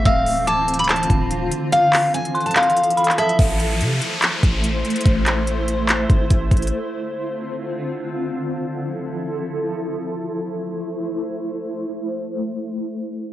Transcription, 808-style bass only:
\new Staff \with { instrumentName = "808-style bass" } { \clef bass \time 4/4 \key a \minor \tempo 4 = 144 d,,2~ d,,8 d,,4 r8 | r1 | a,,4 c8 r4 a,,4 r8 | a,,2~ a,,8 gis,,8 a,,8 a,,8 |
r1 | r1 | r1 | r1 | }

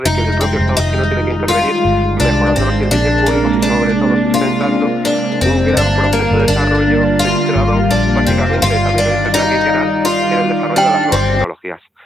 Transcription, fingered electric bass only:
\new Staff \with { instrumentName = "Fingered electric bass" } { \clef bass \time 4/4 \key f \dorian \tempo 4 = 84 f,,8. f,,16 f,,4~ f,,16 r16 g,,8 c,8 aes,,8 | bes,,2.~ bes,,8 f,,8 | g,,8. g,,16 g,,4~ g,,16 r16 aes,,8 bes,,8 f,,8 | g,,2.~ g,,8 g,,8 | }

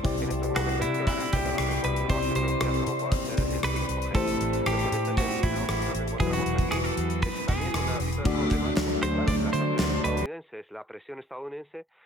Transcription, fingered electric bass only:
\new Staff \with { instrumentName = "Fingered electric bass" } { \clef bass \time 4/4 \key c \lydian \tempo 4 = 117 c,8 c,8 c,8 c8. r16 c,8 c,8 c,8 | c,8 c,8 c,8 c8. r16 c,8 c,8 c,8 | a,,8 a,,8 a,,8 a,8. r16 a,,8 a,,8 a,,8 | e,,8 e,,8 e,,8 e,8. r16 e,,8 e,,8 e,,8 |
d,8 d,8 d,8 d,8 d,8 d8 d,8 d,8 | }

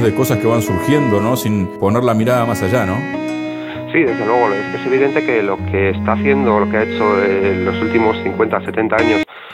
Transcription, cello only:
\new Staff \with { instrumentName = "Cello" } { \time 3/4 \key b \major \tempo 4 = 97 dis'4 e'4. r8 | r8 cis'4. dis'4 | r8 cis'4. dis'4 | r8 gis4. ais4 |
ais2 r8 dis'8 | }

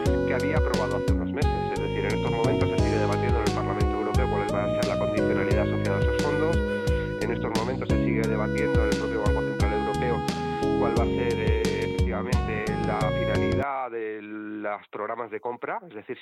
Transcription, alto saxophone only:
\new Staff \with { instrumentName = "Alto saxophone" } { \time 4/4 \key gis \minor \tempo 4 = 88 b'4 b'8 r8 gis'8 ais'8 ais'4 | gis'4 fis'4 gis'8 dis''4 b'8 | cis''8 b'2~ b'8 r8 cis''8 | b'4. b'8 gis'4 gis'4 |
ais'4 ais'8 r8 fis'8 gis'8 cis''4 | }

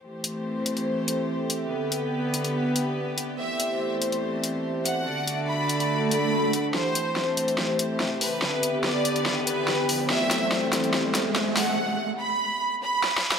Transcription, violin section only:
\new Staff \with { instrumentName = "Violin section" } { \time 4/4 \key a \dorian \tempo 4 = 143 r1 | r1 | e''4. r2 fis''8~ | fis''4 b''4. b''4. |
c''4. r2 b'8~ | b'4 d''4. b'4. | e''4. r2 fis''8~ | fis''4 b''4. b''4. | }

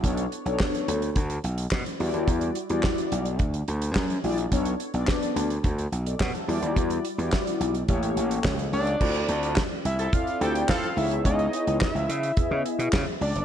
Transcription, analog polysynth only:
\new Staff \with { instrumentName = "Analog polysynth" } { \time 4/4 \key b \minor \tempo 4 = 107 << { r1 | r1 | r2 r8. <a' d''>16 <cis'' fis''>16 <e'' a''>8 r16 | r1 |
\key d \lydian r1 | r1 | } \\ { <b d' a' cis''>16 r8 <b d' a' cis''>4 r4. r16 <g e' fis' d''>8~ | <g e' fis' d''>8 r16 <g e' fis' d''>4 r4. r16 <g e' fis' d''>16 r16 | <b d' a' cis''>16 r8 <b d' a' d''>4 r4. r16 <g e' fis' d''>8~ | <g e' fis' d''>8 r16 <g e' fis' d''>4 r16 <bes g' a' cis''>4~ <bes g' a' cis''>16 r16 <bes g' a' cis''>16 r16 |
<c' e' f' a' d''>4 r4 <c' e' f' a' d''>4 r8 <b dis' e' gis' cis''>8~ | <b dis' e' gis' cis''>4 r4 <b e' gis' dis'' e''>4 r4 | } >> }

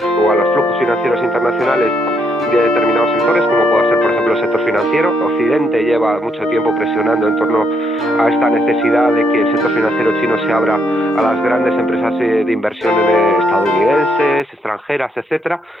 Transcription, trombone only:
\new Staff \with { instrumentName = "Trombone" } { \time 6/8 \key f \mixolydian \tempo 4. = 75 a4. a4. | a4. a4. | bes2. | bes2~ bes8 r8 |
bes2. | bes4. bes4. | g4. g4. | a2~ a8 r8 |
f'4. f'4. | }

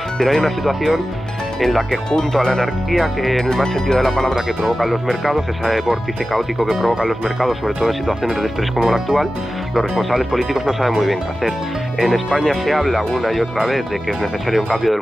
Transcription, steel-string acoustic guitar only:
\new Staff \with { instrumentName = "Steel-string acoustic guitar" } { \time 4/4 \key e \major \tempo 4 = 226 << { r4 <fis b dis' fis'>8 <dis' fis'>8 r4 <fis b dis' fis'>8 <dis' fis'>8 | r4 <e a cis' e'>8 <cis' e'>8 r2 | r4 <fis b dis' fis'>8 fis'8 r4 <fis b dis' fis'>4 | r4 <fis b dis' fis'>4 r4 <fis b dis' fis'>4 |
r4 <e gis b e'>8 <b e'>8 r4 <e gis b e'>8 <b e'>8 | r4 <e gis b e'>4 r2 | r4 <fis b dis' fis'>8 <dis' fis'>8 r2 | r4 <e gis cis' e'>8 <cis' e'>8 r4 <e gis cis' e'>8 <cis' e'>8 |
r4 <fis b dis' fis'>8 <dis' fis'>8 r4 <fis b dis' fis'>8 <dis' fis'>8 | r4 <fis b dis' fis'>8 <dis' fis'>8 r2 | r4 <e a cis' e'>8 <cis' e'>8 r4 <e a cis' e'>8 <cis' e'>8 | r4 <fis b dis' fis'>8 <dis' fis'>8 r4 <fis b dis' fis'>4 |
r4 <e gis b e'>8 <b e'>8 r4 <e gis b e'>8 <b e'>8 | r4 <e gis b e'>4 r2 | } \\ { b,2 fis,2 | a,2 gis,4 a,4 | b,2 fis,2 | b,2 fis,2 |
e,2 b,2 | e,2 gis,4 a,4 | b,2 a,4 b,4 | cis2 gis,2 |
b,2 fis,2 | b,2 cis4 b,4 | a,2 e,2 | b,2 fis,2 |
e,2 b,2 | e,2 gis,4 a,4 | } >> }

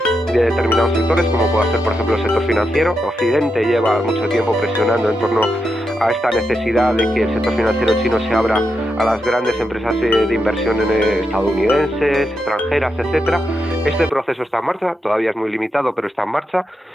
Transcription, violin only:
\new Staff \with { instrumentName = "Violin" } { \time 7/8 \key c \major \tempo 4 = 134 b''8 e''8 b''8 g''8 e'''8 d'''8 b''8 | b''8 e''8 b''8 g''8 e'''8 d'''8 b''8 | b''8 e''8 b''8 f''8 e'''8 d'''8 b''8 | b''8 e''8 b''8 f''8 e'''8 d'''8 b''8 |
c'''8 e''8 c'''8 fis''8 r8 d'''8 c'''8 | c'''8 e''8 c'''8 fis''8 r8 d'''8 c'''8 | c'''8 r8 c'''8 g''8 r8 d'''8 c'''8 | c'''8 r8 c'''8 g''8 r8 d'''8 c'''8 |
r4 b''8 g''8 r8 d'''8 b''8 | }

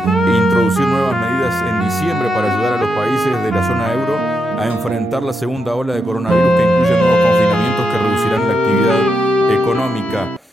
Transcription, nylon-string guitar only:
\new Staff \with { instrumentName = "Nylon-string guitar" } { \clef bass \time 3/4 \key bes \phrygian \tempo 4 = 87 << { <ges aes>8 aes4 aes4.~ | aes8 c'4 c'4. | <ees bes ees' f'>8 aes16 bes16 <d' f' bes'>8 f'8 r8 bes8 | \key f \minor <f aes ees' aes'>4 aes8 aes'4. |
r4 bes8 e'4. | } \\ { ges,2 f,8 ges,8 | aes,4 ees4 ges,8 aes,8 | bes,4 bes,4 c4 | f,8 f4. aes,8 bes,8 |
c8 g4. des8 c8 | } >> }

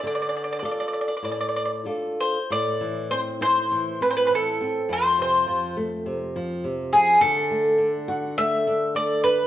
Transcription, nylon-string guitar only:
\new Staff \with { instrumentName = "Nylon-string guitar" } { \time 4/4 \key d \minor \tempo 4 = 102 d4 <d' f' a'>4 a,4 <d' f' a'>4 | \key a \minor a,8 e8 c'8 e'8 e8 c'8 e8 c'8 | f,8 c8 f8 a8 c8 f8 c8 f8 | d8 a8 d'8 fis'8 a8 d'8 a8 d'8 | }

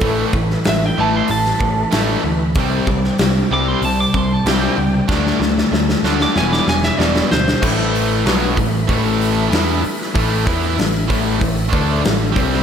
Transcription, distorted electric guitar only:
\new Staff \with { instrumentName = "Distorted electric guitar" } { \clef bass \time 4/4 \key a \minor \tempo 4 = 95 <a, e a>8 <a, e>8 <a, e>8 <a, e a>8 <a, e>8 <a, e>8 <a, e a>8 <a, e>8 | <c g c'>8 <c g>8 <c g>8 <c g c'>8 <c g>8 <c g>8 <c g c'>8 <c g>8 | <d a d'>8 <d a>8 <d a>8 <d a d'>8 <e, b, e>8 <e, b,>8 <e, b, e>8 <e, b,>8 | <a, e a>4 <b, fis b>8 <a, e>8 <a, e a>4 <e b e'>8 r8 |
<a, e a>8 <e b e'>8 <a, e>8 <a, e a>8 <a, e>8 <d a d'>8 <a, e>8 <c g c'>8 | }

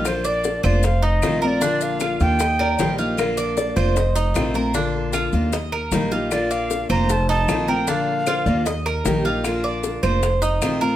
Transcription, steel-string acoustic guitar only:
\new Staff \with { instrumentName = "Steel-string acoustic guitar" } { \time 4/4 \key bes \major \tempo 4 = 153 <d bes d' f'>4. <bes d' f'>8 r4 <c ees a c' f'>8 <a c' f'>8 | <d bes d' f'>4. <bes d' f'>8 r4 <ees g bes ees' g'>8 <bes ees' g'>8 | <d bes d' f'>4. <bes d' f'>8 r4 <c ees a c' f'>8 <a c' f'>8 | <d bes d' f'>4. <bes d' f'>8 r4 <ees g bes ees' g'>8 <bes ees' g'>8 |
<d bes d' f'>4. <bes d' f'>8 r4 <c ees a c' f'>8 <a c' f'>8 | <d bes d' f'>4. <bes d' f'>8 r4 <ees g bes ees' g'>8 <bes ees' g'>8 | <d bes d' f'>4. <bes d' f'>8 r4 <c ees a c' f'>8 <a c' f'>8 | }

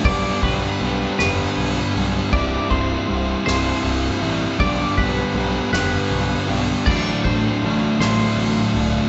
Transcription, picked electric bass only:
\new Staff \with { instrumentName = "Picked electric bass" } { \clef bass \time 6/8 \key g \mixolydian \tempo 4. = 53 b,,8 b,,8 b,,8 f,,8 b,,8 b,,8 | c,,8 c,,8 c,,8 c,,8 c,,8 a,,8 | b,,8 b,,8 b,,8 f,,8 b,,8 b,,8 | a,,8 a,,8 a,,8 a,,8 a,,8 c,,8 | }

